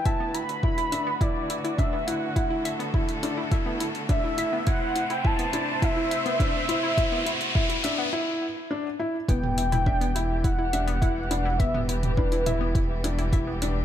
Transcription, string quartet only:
0.00 2.32 B4 medium
0.05 4.63 D3 medium
0.05 8.09 A3 medium
0.05 4.63 F#4 medium
2.35 4.64 A4 medium
4.67 8.10 C3 medium
4.67 6.96 E4 medium
4.67 8.10 C5 medium
6.98 8.12 F#4 medium
9.29 13.84 E3 medium
9.29 13.84 G3 medium
9.29 13.84 B3 medium
9.29 13.84 G4 medium

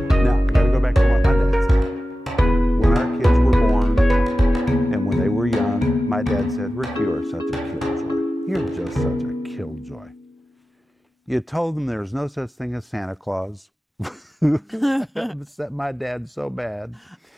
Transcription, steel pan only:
0.11 0.23 D#5 loud
0.55 0.65 D#5 medium
0.96 1.08 C#5 medium
1.25 1.37 A#4 medium
1.53 1.65 A#4 medium
2.38 2.60 B4 loud
2.84 3.05 G#4 medium
3.25 3.46 B4 medium
3.53 3.65 B4 medium
3.98 4.07 C#5 medium
4.10 4.52 B4 medium

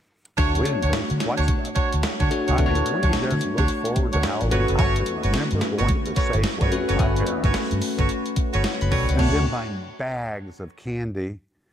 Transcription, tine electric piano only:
0.38 1.23 A3 medium
0.38 1.23 D4 medium
0.38 1.23 F#4 medium
0.38 1.23 C#5 medium
2.30 2.53 A3 medium
2.30 2.53 D4 medium
2.30 2.54 F#4 medium
2.30 2.54 C#5 medium
2.59 3.43 A3 medium
2.59 3.43 D4 medium
2.59 3.43 F#4 medium
2.59 2.67 B4 medium
2.66 3.47 C#5 medium
4.51 5.40 A3 medium
4.51 5.41 C#4 medium
4.51 5.41 F#4 medium
4.51 5.41 B4 medium
6.71 6.94 A3 medium
6.71 6.94 C#4 medium
6.71 6.94 F#4 medium
6.71 6.94 B4 medium
6.99 7.83 A3 medium
6.99 7.84 C#4 medium
6.99 7.84 F#4 medium
6.99 7.84 B4 medium
8.65 8.81 C#5 medium
8.65 8.81 F#5 medium
8.82 8.92 F#5 medium
8.82 8.91 B5 medium
8.92 9.08 D5 medium
8.92 9.08 G5 medium
9.09 9.18 C#5 medium
9.09 9.35 F#5 medium
9.19 9.45 A3 medium
9.19 9.45 D4 medium
9.19 9.45 F#4 medium
9.19 9.45 C#5 medium

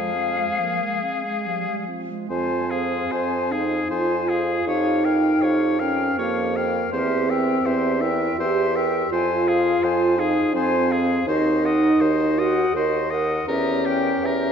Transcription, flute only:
0.00 1.84 F5 soft
2.29 2.72 G#5 soft
2.71 3.13 F5 soft
3.12 3.53 G#5 soft
3.51 3.90 F5 soft
3.90 4.31 G#5 soft
4.30 4.67 F5 soft
4.68 5.06 F5 soft
5.05 5.45 G5 soft
5.44 5.83 F5 soft
5.81 6.19 G5 soft
6.20 6.59 F5 soft
6.58 6.94 G5 soft
6.95 7.32 E5 soft
7.30 7.67 G5 soft
7.66 8.04 E5 soft
8.03 8.39 G5 soft
8.39 8.77 E5 soft
8.76 9.11 G5 soft
9.12 9.50 G#5 soft
9.49 9.86 F5 soft
9.84 10.21 G#5 soft
10.19 10.54 F5 soft
10.55 10.92 G#5 soft
10.91 11.27 F5 soft
11.28 11.66 D#5 soft
11.64 12.03 F#5 soft
12.02 12.42 D#5 soft
12.41 12.76 F#5 soft
12.77 13.15 D#5 soft
13.13 13.49 F#5 soft
13.50 13.88 E5 soft
13.86 14.25 G5 soft
14.24 14.52 E5 soft

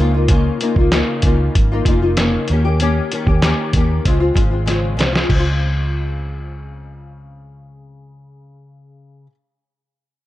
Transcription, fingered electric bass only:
0.00 0.49 C#2 medium
0.76 1.01 C#2 medium
1.23 1.48 C#2 medium
1.55 1.80 G#1 medium
1.86 2.36 F1 medium
2.50 2.99 D#2 medium
3.27 3.52 D#2 medium
3.74 3.98 D#2 loud
4.05 4.30 C#2 medium
4.36 4.99 G#1 medium
4.99 5.23 C2 medium
5.30 9.25 C#2 medium

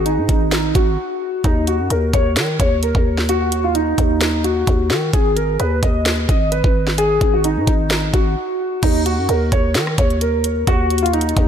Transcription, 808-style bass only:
0.00 0.19 G#1 loud
0.18 0.28 G#2 loud
0.29 0.73 G#1 loud
0.75 0.97 G#1 loud
1.44 1.81 D#2 loud
1.79 1.90 F#2 loud
1.90 2.13 D#2 loud
2.13 2.38 D#2 loud
2.37 2.59 D#3 loud
2.60 2.94 D#2 loud
2.95 3.94 D#2 loud
3.98 4.65 D#2 loud
4.67 4.92 D#2 loud
4.90 5.12 D#3 loud
5.13 5.58 G#1 loud
5.60 5.82 D#2 loud
5.83 6.27 D#2 loud
6.29 6.63 G#1 loud
6.64 7.19 G#1 loud
7.21 7.58 G#1 loud
7.57 7.67 G#2 loud
7.67 8.12 G#1 loud
8.14 8.36 G#1 loud
8.83 9.20 D#2 loud
9.18 9.28 F#2 loud
9.29 9.51 D#2 loud
9.52 9.77 D#2 loud
9.75 9.97 D#3 loud
9.98 10.65 D#2 loud
10.67 11.34 D#2 loud
11.37 11.47 D#2 loud

